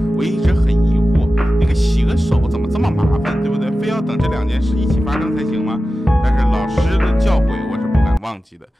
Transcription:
Already playing: analog synth pad E3 A3 B3 C#4 G#4, marimba G#4 C#5 B5
0.45 808-style bass A1, kick, closed hi-hat
0.92 closed hi-hat
1.15 808-style bass A1, kick, closed hi-hat
1.38 clap, closed hi-hat
1.62 808-style bass A1, kick, closed hi-hat
1.85 closed hi-hat
2.09 808-style bass E2
2.32 808-style bass C#2, analog synth pad G#3 B3 C#4, marimba E4, kick, closed hi-hat
2.79 808-style bass G#2, closed hi-hat
3.03 808-style bass C#3, kick, closed hi-hat
3.26 clap, closed hi-hat
3.49 closed hi-hat
3.73 closed hi-hat
4.20 808-style bass B1, analog synth pad F#3 A3 D#4 A4, marimba A4 D#5 B5, kick, closed hi-hat
4.67 closed hi-hat
4.90 808-style bass B1, kick, closed hi-hat
5.02 closed hi-hat
5.13 clap, closed hi-hat
5.37 closed hi-hat
5.43 closed hi-hat
5.49 closed hi-hat
5.54 closed hi-hat
5.60 closed hi-hat
6.07 808-style bass A1, analog synth pad C#3 A3 B3 E4, marimba B4 G#5 C#6, harp G#5, kick, closed hi-hat
6.31 harp B4
6.54 harp A4, closed hi-hat
6.77 808-style bass A1, harp E4, kick, cross-stick, closed hi-hat
7.01 harp C#4, clap, closed hi-hat
7.12 808-style bass G#1
7.24 closed hi-hat
7.48 harp A5, closed hi-hat
7.72 harp B4
7.95 808-style bass A1, harp G#5, kick, closed hi-hat

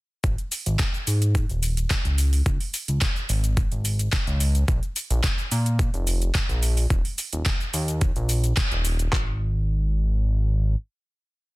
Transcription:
0.24 analog synth bass G#1, kick, closed hi-hat, shaker
0.38 closed hi-hat, shaker
0.52 open hi-hat, shaker
0.66 analog synth bass G#1, closed hi-hat, shaker
0.79 kick, clap, closed hi-hat, shaker
0.94 shaker
1.07 analog synth bass G#2, open hi-hat, shaker
1.22 closed hi-hat, shaker
1.35 kick, closed hi-hat, shaker
1.50 analog synth bass D#1, closed hi-hat, shaker
1.63 open hi-hat, shaker
1.77 closed hi-hat, shaker
1.90 kick, clap, closed hi-hat, shaker
2.05 analog synth bass C#2, closed hi-hat, shaker
2.18 open hi-hat, shaker
2.33 open hi-hat, shaker
2.46 analog synth bass C#2, kick, closed hi-hat, shaker
2.60 open hi-hat, shaker
2.74 open hi-hat, shaker
2.88 analog synth bass C#2, closed hi-hat, shaker
3.01 kick, clap, closed hi-hat, shaker
3.16 shaker
3.29 analog synth bass G#1, open hi-hat, shaker
3.44 closed hi-hat, shaker
3.57 kick, closed hi-hat, shaker
3.72 analog synth bass G#1, closed hi-hat, shaker
3.85 open hi-hat, shaker
3.99 closed hi-hat, shaker
4.12 kick, clap, closed hi-hat, shaker
4.27 analog synth bass C#2, closed hi-hat, shaker
4.40 open hi-hat, shaker
4.55 closed hi-hat, shaker
4.68 analog synth bass A#1, kick, closed hi-hat, shaker
4.83 closed hi-hat, shaker
4.96 open hi-hat, shaker
5.10 analog synth bass A#1, closed hi-hat, shaker
5.24 kick, clap, closed hi-hat, shaker
5.38 shaker
5.52 analog synth bass A#2, open hi-hat, shaker
5.66 closed hi-hat, shaker
5.79 kick, closed hi-hat, shaker
5.94 analog synth bass F1, closed hi-hat, shaker
6.07 open hi-hat, shaker
6.22 closed hi-hat, shaker
6.35 kick, clap, closed hi-hat, shaker
6.49 analog synth bass A#1, closed hi-hat, shaker
6.63 open hi-hat, shaker
6.77 open hi-hat, shaker
6.90 analog synth bass D#1, kick, closed hi-hat, shaker
7.05 open hi-hat, shaker
7.18 open hi-hat, shaker
7.33 analog synth bass D#1, closed hi-hat, shaker
7.46 kick, clap, closed hi-hat, shaker
7.61 shaker
7.74 analog synth bass D#2, open hi-hat, shaker
7.88 closed hi-hat, shaker
8.01 kick, closed hi-hat, shaker
8.16 analog synth bass A#1, closed hi-hat, shaker
8.29 open hi-hat, shaker
8.44 closed hi-hat, shaker
8.57 kick, clap, closed hi-hat, shaker
8.72 analog synth bass D#1, closed hi-hat, shaker
8.85 open hi-hat, shaker
8.99 closed hi-hat, shaker
9.13 analog synth bass G#1, kick, clap

